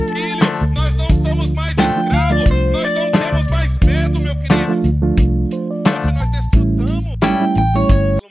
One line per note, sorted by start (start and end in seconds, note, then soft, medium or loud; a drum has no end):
0.00 0.40 F3 medium
0.00 0.41 A3 medium
0.00 0.41 D4 medium
0.00 0.41 F4 medium
0.00 1.41 A4 medium
0.08 closed hi-hat medium
0.41 0.63 D3 medium
0.41 0.63 F3 medium
0.41 0.63 A3 medium
0.41 0.63 D4 medium
0.41 snare loud
0.41 closed hi-hat medium
0.61 0.73 D2 medium
0.76 1.03 C2 medium
0.76 closed hi-hat soft
1.09 1.89 D2 medium
1.09 1.52 F3 medium
1.09 1.52 A3 medium
1.09 1.53 D4 medium
1.09 1.53 F4 medium
1.09 kick loud
1.09 closed hi-hat medium
1.44 closed hi-hat medium
1.78 1.99 D3 medium
1.78 1.89 F3 medium
1.78 2.00 F3 medium
1.78 1.89 A3 medium
1.78 2.00 A3 medium
1.78 1.89 D4 medium
1.78 2.00 D4 medium
1.78 1.90 F4 medium
1.78 2.12 G5 medium
1.78 snare medium
1.78 closed hi-hat medium
1.96 2.16 F3 medium
1.96 2.16 A3 medium
1.96 2.17 D4 medium
1.96 2.17 F4 medium
2.12 2.38 D2 medium
2.12 2.30 F5 medium
2.12 closed hi-hat medium
2.30 3.13 F3 medium
2.30 3.13 A3 medium
2.30 3.13 D4 medium
2.30 3.13 F4 medium
2.30 2.47 D5 medium
2.46 2.72 C2 medium
2.46 kick medium
2.46 closed hi-hat medium
2.51 2.82 C5 medium
2.80 closed hi-hat medium
2.85 4.83 D5 medium
3.13 3.35 D3 medium
3.13 3.35 F3 medium
3.13 3.36 A3 medium
3.13 3.36 D4 medium
3.13 snare loud
3.13 closed hi-hat medium
3.32 3.45 D2 medium
3.48 3.75 C2 medium
3.48 closed hi-hat soft
3.82 4.61 D2 medium
3.82 4.24 F3 medium
3.82 4.25 A3 medium
3.82 4.25 D4 medium
3.82 4.25 F4 medium
3.82 kick loud
3.82 closed hi-hat medium
4.16 closed hi-hat medium
4.50 4.71 D3 medium
4.50 4.61 F3 medium
4.50 4.72 F3 medium
4.50 4.62 A3 medium
4.50 4.72 A3 medium
4.50 4.62 D4 medium
4.50 4.72 D4 medium
4.50 4.62 F4 loud
4.50 snare medium
4.50 closed hi-hat medium
4.68 4.88 F3 medium
4.68 4.89 A3 medium
4.68 4.89 D4 medium
4.68 4.89 F4 medium
4.84 5.10 D2 medium
4.84 closed hi-hat medium
5.02 5.85 F3 medium
5.02 5.85 A3 medium
5.02 5.85 D4 medium
5.02 5.86 F4 medium
5.17 5.44 C2 medium
5.17 kick medium
5.17 closed hi-hat medium
5.51 5.69 C5 medium
5.51 closed hi-hat medium
5.71 5.85 D5 medium
5.85 6.07 D3 medium
5.85 6.08 F3 medium
5.85 6.08 A3 medium
5.85 6.08 D4 medium
5.85 6.18 F5 medium
5.85 snare loud
5.85 closed hi-hat medium
6.04 6.17 D2 medium
6.19 6.46 A#1 medium
6.19 6.52 A5 medium
6.19 closed hi-hat medium
6.53 7.32 A1 medium
6.53 6.97 G3 medium
6.53 6.97 A3 medium
6.53 6.97 C#4 medium
6.53 6.98 E4 medium
6.53 kick loud
6.53 closed hi-hat medium
6.87 closed hi-hat medium
7.22 7.44 A2 medium
7.22 7.33 G3 medium
7.22 7.44 G3 medium
7.22 7.34 A3 medium
7.22 7.44 C#4 medium
7.22 7.34 C#4 medium
7.22 7.44 E4 medium
7.22 7.34 E4 medium
7.22 7.56 G5 medium
7.22 snare loud
7.22 closed hi-hat medium
7.40 7.60 G3 medium
7.40 7.61 A3 medium
7.40 7.61 C#4 medium
7.40 7.61 E4 medium
7.55 7.82 A1 medium
7.55 7.75 G5 medium
7.55 closed hi-hat medium
7.75 8.19 G3 medium
7.75 8.19 A3 medium
7.75 8.19 C#4 medium
7.75 8.19 E4 medium
7.75 7.90 C#5 medium
7.89 8.16 G1 medium
7.89 8.19 C#5 medium
7.89 kick medium
7.89 closed hi-hat medium